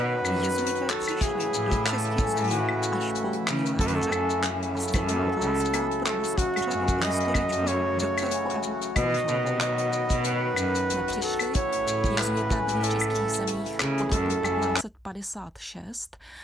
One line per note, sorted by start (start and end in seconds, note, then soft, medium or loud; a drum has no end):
0.00 0.21 B2 loud
0.00 1.26 B2 medium
0.00 1.19 D#3 medium
0.00 0.55 F#3 medium
0.00 1.19 F#3 medium
0.00 1.46 A3 medium
0.00 1.19 B3 medium
0.00 3.73 B3 medium
0.00 0.23 C#4 medium
0.00 1.59 D#4 medium
0.00 0.88 F#4 medium
0.00 1.19 F#4 medium
0.00 0.90 B4 loud
0.25 0.40 F#2 medium
0.25 claves medium
0.25 shaker medium
0.44 shaker medium
0.56 1.26 F#3 medium
0.56 closed hi-hat soft
0.56 shaker medium
0.66 closed hi-hat medium
0.75 closed hi-hat medium
0.89 3.79 F#4 medium
0.89 1.24 A4 medium
0.89 clap medium
0.89 shaker medium
1.08 closed hi-hat soft
1.08 claves medium
1.08 shaker medium
1.21 2.48 A2 medium
1.21 8.92 C#3 medium
1.21 3.77 E3 medium
1.21 8.92 A3 medium
1.21 6.34 E4 loud
1.21 1.85 G#4 loud
1.21 kick loud
1.21 closed hi-hat medium
1.21 shaker medium
1.40 closed hi-hat medium
1.53 2.31 A2 medium
1.53 7.45 E4 medium
1.53 shaker medium
1.71 kick medium
1.71 closed hi-hat soft
1.71 shaker medium
1.85 3.14 A3 medium
1.85 2.52 A4 loud
1.85 clap medium
1.85 closed hi-hat medium
1.85 claves medium
1.85 shaker soft
2.05 closed hi-hat soft
2.18 4.10 C#4 medium
2.18 kick loud
2.18 shaker medium
2.36 2.79 A2 medium
2.36 closed hi-hat soft
2.36 shaker medium
2.40 closed hi-hat soft
2.44 closed hi-hat soft
2.47 3.84 A2 medium
2.47 3.47 F#4 medium
2.47 closed hi-hat soft
2.47 shaker soft
2.51 closed hi-hat medium
2.69 claves medium
2.83 shaker loud
3.01 closed hi-hat soft
3.14 4.75 A3 medium
3.14 closed hi-hat medium
3.14 shaker medium
3.33 closed hi-hat soft
3.46 3.74 C#3 medium
3.46 8.44 A4 medium
3.46 clap medium
3.46 claves medium
3.46 shaker medium
3.65 closed hi-hat soft
3.65 shaker medium
3.78 5.06 F#2 medium
3.78 4.07 F#2 loud
3.78 8.92 F#3 medium
3.78 6.05 F#4 medium
3.78 3.88 A4 loud
3.78 kick loud
3.78 closed hi-hat medium
3.78 shaker soft
3.87 3.96 B4 medium
3.87 closed hi-hat medium
3.95 4.44 A4 loud
4.11 4.90 F#2 medium
4.11 6.70 C#4 medium
4.11 claves medium
4.11 shaker medium
4.30 shaker medium
4.43 5.71 E3 medium
4.43 clap medium
4.43 closed hi-hat medium
4.43 shaker medium
4.62 closed hi-hat soft
4.75 7.34 A3 medium
4.75 6.01 A4 loud
4.75 shaker soft
4.83 shaker soft
4.88 shaker medium
4.94 5.37 F#2 medium
4.94 kick loud
4.94 closed hi-hat medium
4.94 claves medium
4.94 shaker soft
5.07 6.36 F#2 medium
5.07 closed hi-hat medium
5.07 shaker medium
5.41 5.56 C#2 medium
5.41 shaker medium
5.60 closed hi-hat soft
5.65 shaker medium
5.72 7.01 E3 medium
5.72 closed hi-hat medium
5.72 claves medium
5.72 shaker soft
5.91 closed hi-hat soft
6.05 6.37 F#4 medium
6.05 6.39 A4 loud
6.05 clap medium
6.05 shaker medium
6.23 closed hi-hat soft
6.23 shaker medium
6.37 7.65 F#2 medium
6.37 8.63 F#4 medium
6.37 11.50 F#4 medium
6.37 7.04 F#4 loud
6.37 kick medium
6.37 closed hi-hat medium
6.37 shaker soft
6.56 closed hi-hat medium
6.56 claves medium
6.70 7.48 F#2 medium
6.70 10.56 C#4 medium
6.70 shaker medium
6.88 kick medium
6.88 shaker medium
7.02 8.29 E3 medium
7.02 7.69 D#5 loud
7.02 clap medium
7.02 closed hi-hat medium
7.02 shaker soft
7.20 closed hi-hat soft
7.34 11.78 A3 medium
7.34 kick medium
7.34 claves medium
7.34 shaker medium
7.52 7.95 F#2 medium
7.52 closed hi-hat medium
7.52 shaker medium
7.66 9.01 F#2 medium
7.66 7.99 C#5 loud
7.66 closed hi-hat medium
7.66 shaker medium
7.99 8.60 C#5 loud
7.99 shaker medium
8.17 closed hi-hat medium
8.17 claves medium
8.17 shaker medium
8.21 shaker soft
8.25 shaker soft
8.28 9.01 E3 medium
8.28 closed hi-hat medium
8.28 shaker soft
8.31 shaker medium
8.50 closed hi-hat soft
8.63 8.96 F#4 medium
8.63 shaker medium
8.81 closed hi-hat soft
8.81 shaker medium
8.96 10.24 B2 medium
8.96 9.23 B2 loud
8.96 11.52 D#3 medium
8.96 11.52 F#3 medium
8.96 11.52 B3 medium
8.96 11.21 F#4 medium
8.96 9.56 D#5 loud
8.96 kick loud
8.96 closed hi-hat medium
8.96 claves medium
8.96 shaker soft
9.14 closed hi-hat medium
9.28 10.06 B2 medium
9.28 11.92 D#4 medium
9.28 shaker medium
9.46 shaker soft
9.60 10.88 F#3 medium
9.60 10.21 D#5 medium
9.60 clap medium
9.60 closed hi-hat medium
9.60 shaker soft
9.78 closed hi-hat medium
9.93 14.07 B3 medium
9.93 shaker medium
10.10 10.53 B2 medium
10.10 kick medium
10.10 closed hi-hat medium
10.10 shaker medium
10.24 11.59 B2 medium
10.24 11.18 B4 loud
10.24 closed hi-hat medium
10.24 shaker medium
10.56 10.72 F#2 medium
10.56 claves medium
10.56 shaker medium
10.75 closed hi-hat medium
10.75 shaker medium
10.89 11.59 F#3 medium
10.89 closed hi-hat medium
10.89 shaker soft
11.08 closed hi-hat soft
11.21 14.46 F#4 medium
11.21 11.52 A4 medium
11.21 shaker medium
11.39 closed hi-hat medium
11.39 claves medium
11.39 shaker medium
11.54 12.81 A2 medium
11.54 14.81 C#3 medium
11.54 14.09 E3 medium
11.54 14.09 A3 medium
11.54 14.81 E4 medium
11.54 14.12 A4 medium
11.54 12.21 C#5 loud
11.54 kick loud
11.54 closed hi-hat medium
11.54 shaker soft
11.72 closed hi-hat medium
11.86 12.64 A2 medium
11.86 14.81 E4 medium
11.86 shaker loud
12.04 kick medium
12.04 shaker medium
12.18 13.47 A3 medium
12.18 12.85 B4 medium
12.18 clap medium
12.18 closed hi-hat medium
12.18 claves medium
12.18 shaker soft
12.36 closed hi-hat soft
12.50 14.43 C#4 medium
12.50 kick loud
12.50 shaker medium
12.68 13.11 A2 medium
12.68 closed hi-hat medium
12.68 shaker medium
12.83 14.17 A2 medium
12.83 13.53 A4 medium
12.83 closed hi-hat medium
12.83 shaker medium
13.01 claves medium
13.15 shaker medium
13.33 closed hi-hat soft
13.33 shaker medium
13.47 14.81 A3 medium
13.47 closed hi-hat medium
13.47 shaker medium
13.66 closed hi-hat soft
13.79 14.07 C#3 medium
13.79 14.14 G#4 medium
13.79 clap medium
13.79 claves medium
13.79 shaker medium
13.98 closed hi-hat soft
14.12 14.81 F#2 medium
14.12 14.39 F#2 loud
14.12 14.81 F#3 medium
14.12 14.81 A3 medium
14.12 14.81 A4 medium
14.12 14.79 A4 loud
14.12 kick loud
14.12 closed hi-hat medium
14.12 shaker soft
14.30 closed hi-hat medium
14.44 14.81 F#2 medium
14.44 14.81 C#4 medium
14.44 claves medium
14.44 shaker medium
14.62 shaker medium
14.76 14.81 E3 medium
14.76 14.81 E5 loud
14.76 clap medium
14.76 closed hi-hat medium
14.76 shaker soft